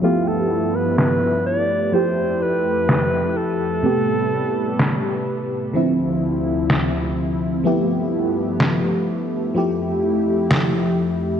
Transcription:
<<
  \new Staff \with { instrumentName = "Alto saxophone" } { \time 4/4 \key f \lydian \tempo 4 = 63 f'16 a'8 b'16 b'8 d''8 c''8 b'4 a'8~ | a'4. r2 r8 | r1 | }
  \new Staff \with { instrumentName = "FM electric piano" } { \time 4/4 \key f \lydian <f a b e' g'>2 <f a e' g'>2 | <c a b g'>2 <d f c' e'>2 | <f a b e' g'>2 <f a e' g'>2 | }
  \new Staff \with { instrumentName = "Analog synth pad" } { \time 4/4 \key f \lydian << { e'2 g'2 | b'2 e'2~ | e'2 g'2 | } \\ { <g, f a b>2 <f, e'>2 | <a, g>2 <d, c f>2 | <g, a b>2 <f, e'>2 | } >> }
  \new DrumStaff \with { instrumentName = "Drums" } \drummode { \time 4/4 r4 sn4 r4 sn4 | r4 sn4 r4 sn4 | r4 sn4 r4 sn4 | }
>>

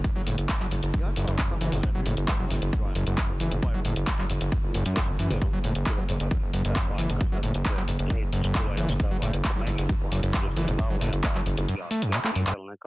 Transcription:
<<
  \new Staff \with { instrumentName = "Acid bass" } { \clef bass \time 4/4 \key fis \phrygian \tempo 4 = 134 fis,16 fis16 a,16 r16 a16 fis16 fis,16 r16 fis,16 r16 fis,16 fis,8 e,16 e16 g,16 | fis,16 fis16 a,16 r16 a16 fis16 fis,16 r16 fis,16 r16 fis,16 fis,8 e,16 e16 g,16 | fis,16 fis16 a,16 r16 a16 fis16 fis,16 r16 fis,16 r16 fis,16 fis,8 e,16 e16 g,16 | fis,16 fis16 a,16 r16 a16 fis16 fis,16 r16 fis,16 r16 fis,16 fis,8 e,16 e16 g,16 |
fis,16 fis16 a,16 r16 a16 fis16 fis,16 r16 fis,16 r16 fis,16 fis,8 e,16 e16 g,16 | fis,16 fis16 a,16 r16 a16 fis16 fis,16 r16 fis,16 r16 fis,16 fis,8 e,16 e16 g,16 | fis,16 fis16 a,16 r16 a16 fis16 fis,16 r16 fis,16 r16 a16 fis,16 b,16 a16 fis,16 fis,16 | }
  \new Staff \with { instrumentName = "Analog synth bass" } { \clef bass \time 4/4 \key fis \phrygian r16 fis,,16 fis,,16 fis,,16 r16 fis,,16 fis,,16 fis,,16 r16 fis,,16 fis,,16 fis,,16 r16 fis,,16 fis,,16 fis,,16 | r16 fis,,16 fis,,16 fis,,16 r16 fis,,16 fis,,16 fis,,16 r16 fis,,16 fis,,16 fis,,16 r16 fis,,16 fis,,16 fis,,16 | r16 fis,,16 fis,,16 fis,,16 r16 fis,,16 fis,,16 fis,,16 r16 fis,,16 fis,,16 fis,16 r16 g,,16 fis,16 fis,,16 | r16 fis,,16 fis,,16 fis,,16 r16 fis,,16 fis,,16 fis,,16 r16 fis,,16 fis,,16 fis,,16 r16 fis,,16 fis,,16 fis,,16 |
r16 fis,,16 fis,,16 fis,,16 r16 fis,,16 fis,,16 fis,,16 r16 fis,,16 fis,,16 fis,,16 r16 fis,,16 fis,,16 fis,,16 | r16 fis,,16 fis,,16 fis,,16 r16 fis,,16 fis,,16 fis,,16 r16 fis,,16 fis,,16 fis,,16 r16 fis,,16 fis,,16 fis,,16 | r16 fis,,16 fis,,16 fis,,16 r16 fis,,16 fis,,16 fis,,16 r2 | }
  \new DrumStaff \with { instrumentName = "Drums" } \drummode { \time 4/4 <hh bd>8 hho16 hh16 <hc hh bd>16 hc16 hho16 hh16 <hh bd>8 hho16 hh16 <hc hh bd>8 hho16 hho16 | <hh bd>8 hho16 hh16 <hc hh bd>8 hho16 hh16 <hh bd>8 hho16 hh16 <hc hh bd>8 hho16 hh16 | <hh bd>8 hho16 hh16 <hc hh bd>16 hc16 hho16 hh16 <hh bd>8 hho16 hh16 <hc hh bd>8 hho16 hho16 | <hh bd>8 hho16 hh16 <hc hh bd>8 hho16 hh16 <hh bd>8 hho16 hh16 <hc hh bd>8 hho16 hh16 |
<hh bd>8 hho16 hh16 <hc hh bd>16 hc16 hho16 hh16 <hh bd>8 hho16 hh16 <hc hh bd>8 hho16 hho16 | <hh bd>8 hho16 hh16 <hc hh bd>8 hho16 hh16 <hh bd>8 hho16 hh16 <hc hh bd>8 hho16 hh16 | <hh bd>8 hho16 hh16 <hc hh bd>16 hc16 hho16 hh16 hh8 hho16 hh16 <hc hh>16 hc16 hho16 <hc hho>16 | }
>>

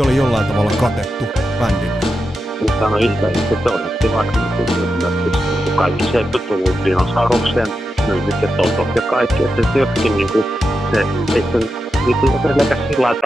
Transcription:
<<
  \new Staff \with { instrumentName = "Lead electric guitar" } { \time 4/4 \key g \minor \tempo 4 = 91 d''16 d''16 f''16 d''16 d''16 f''16 d''8 d''4 r4 | d''16 c''16 f''16 d''16 d''16 c''16 f''16 d''16 d''16 c''16 f''16 d''16 bes'4~ | bes'4 r2. | d''16 c''16 f''16 d''16 d''16 c''16 f''16 d''16 d''16 c''16 f''16 d''16 g'4~ |
g'4 r4 c'''16 bes''16 g''16 f''16 d''16 cis''16 c''16 bes'16 | }
  \new Staff \with { instrumentName = "Tonewheel organ" } { \time 4/4 \key g \minor <bes d' g' bes'>8 <bes d' g' bes'>8 <bes d' g' c''>8 <bes d' g' bes'>8 <bes d' g' bes'>8 <bes d' g' bes'>8 <bes d' g' bes'>8 <bes d' g' bes'>8 | <bes d' g' bes'>8 <bes d' g' bes'>8 <bes d' g' c''>8 <bes d' g' c''>8 <bes d' g' bes'>8 <bes d' g' bes'>8 <bes d' g' bes'>8 <bes d' g' bes'>8 | <bes d' g' bes'>8 <bes d' g' bes'>8 <bes d' g' bes'>8 <bes d' g' bes'>8 <bes d' g' bes'>8 <bes d' g' bes'>8 <bes d' g' bes'>8 <bes d' g' bes'>8 | <bes d' g' bes'>8 <bes d' g' bes'>8 <bes d' g' bes'>8 <bes d' g' bes'>8 <bes d' g' bes'>8 <bes d' g' bes'>8 <bes d' g' c''>8 <bes d' g' bes'>8 |
<bes d' g' bes'>8 <bes d' g' bes'>8 <bes d' g' bes'>8 <bes d' g' bes'>8 <bes d' g' bes'>8 <bes d' g' c''>8 <bes d' g' bes'>8 <bes d' g' bes'>8 | }
  \new Staff \with { instrumentName = "Picked electric bass" } { \clef bass \time 4/4 \key g \minor g,,4 f,,8 r8 g,,8 bes,,8 f,,8 r8 | g,,4 f,,8 r8 g,,8 bes,,8 f,4 | g,,4 f,,8 r8 g,,8 bes,,8 f,,8 r8 | g,,4 f,,8 r8 g,,8 bes,,8 f,,8 r8 |
g,,4 f,,8 r8 g,,8 bes,,8 f,,8 r8 | }
  \new DrumStaff \with { instrumentName = "Drums" } \drummode { \time 4/4 <bd cymr>8 cymr8 <cymr sn>8 cymr8 <bd cymr>8 <bd cymr>8 <cymr sn>8 cymr8 | <bd cymr>8 cymr8 <cymr sn>8 cymr8 <bd cymr>8 <bd cymr>8 <cymr sn>8 cymr8 | <cymc bd>8 cymr8 <cymr sn>8 cymr8 <bd cymr>8 <bd cymr>8 <cymr sn>8 cymr8 | <bd cymr>8 cymr8 <cymr sn>8 cymr8 <bd cymr>8 <bd cymr>8 <cymr sn>8 cymr8 |
<bd cymr>8 cymr8 <cymr sn>8 cymr8 <bd cymr>8 <bd cymr>8 <cymr sn>8 cymr8 | }
>>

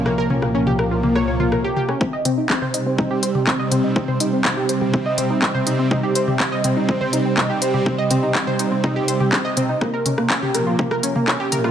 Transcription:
<<
  \new Staff \with { instrumentName = "Synth pluck" } { \time 4/4 \key c \phrygian \tempo 4 = 123 bes16 bes'16 des'16 bes16 des'16 g'16 bes'16 f'16 bes16 des''16 des''16 f'16 bes'16 g'16 g'16 des'16 | c'16 ees''16 c'16 ees'16 c'16 c''16 ees'16 c'16 ees'16 g'16 c''16 g'16 c'16 ees''16 c'16 ees'16 | c'16 c''16 ees'16 c'16 ees'16 g'16 c''16 g'16 c'16 ees''16 c'16 ees'16 c'16 c''16 ees'16 c'16 | ees'16 g'16 c''16 g'16 c'16 ees''16 c'16 ees'16 c'16 c''16 ees'16 c'16 ees'16 g'16 c''16 g'16 |
c'16 ees''16 c'16 ees'16 c'16 c''16 ees'16 c'16 ees'16 g'16 c''16 g'16 c'16 ees''16 c'16 ees'16 | bes16 bes'16 des'16 bes16 des'16 g'16 bes'16 f'16 bes16 bes'16 des'16 bes16 des'16 g'16 bes'16 f'16 | }
  \new Staff \with { instrumentName = "Analog synth pad" } { \clef bass \time 4/4 \key c \phrygian <c, bes, f bes>4. <c, bes, f bes>4. r4 | r4. <c g c'>4. <c g c'>4~ | <c g c'>4. <c g c'>4. <c g c'>4~ | <c g c'>4. <c g c'>4. <c g c'>4~ |
<c g c'>4. <c g c'>4. r4 | r4. <bes, f bes>8 r4. <bes, f bes>8 | }
  \new Staff \with { instrumentName = "Synth drone" } { \clef bass \time 4/4 \key c \phrygian c1 | c1~ | c1~ | c1~ |
c1~ | c1 | }
  \new DrumStaff \with { instrumentName = "Drums" } \drummode { \time 4/4 ss8 toml16 ss16 r16 toml16 ss8 toml16 ss8 toml16 ss8 toml16 ss16 | bd8 <hh toml>8 <hc bd>16 toml16 hh8 <bd toml>8 hh16 toml16 <hc bd>8 <hh toml>8 | bd16 toml16 hh8 <hc bd toml>8 hh16 toml16 bd8 <hh toml>8 <hc bd>16 toml16 hh8 | <bd toml>8 hh16 toml16 <hc bd>8 <hh toml>8 bd16 toml16 hh8 <hc bd toml>8 hh16 toml16 |
bd8 <hh toml>8 <hc bd>16 toml16 hh8 <bd toml>8 hh16 toml16 <hc bd>8 <hh toml>8 | <bd ss>8 <hh toml>16 ss16 <hc bd>16 toml16 <hh ss>8 <bd toml>16 ss16 hh16 toml16 <hc bd ss>8 <hh toml>16 ss16 | }
>>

